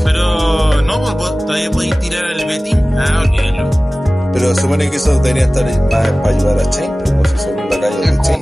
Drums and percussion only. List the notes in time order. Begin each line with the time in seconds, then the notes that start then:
0.05 kick, shaker
0.39 shaker
0.59 shaker
0.72 snare, shaker
1.06 shaker
1.26 shaker
1.40 shaker
1.73 shaker
1.92 kick, snare, shaker
2.06 shaker
2.39 claves, shaker
2.59 shaker
2.72 kick, shaker
3.06 shaker
3.24 kick, claves, shaker
3.38 snare, shaker
3.72 kick, shaker
3.92 shaker
4.06 shaker
4.39 shaker
4.58 snare, shaker
4.72 shaker
5.05 shaker
5.25 shaker
5.39 kick, shaker
5.72 shaker
5.91 claves, shaker
6.05 snare, shaker
6.39 shaker
6.59 shaker
6.73 shaker
7.06 shaker
7.25 kick, snare, shaker
7.39 shaker
7.72 claves, shaker
7.92 shaker
8.05 kick, shaker